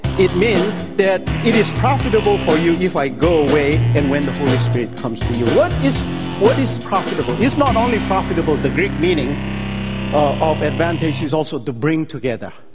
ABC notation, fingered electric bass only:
X:1
M:4/4
L:1/8
Q:1/4=121
K:Cmix
V:1 name="Fingered electric bass" clef=bass
C,,,2 F,,, z2 _E,,,2 B,,, | C,,,2 F,,, z2 _E,,,2 B,,, | F,,,2 B,,, z2 _A,,,2 _E,,, | F,,,2 B,,, z2 _A,,, A,,, C,,,- |
C,,,8- | C,,,8 |]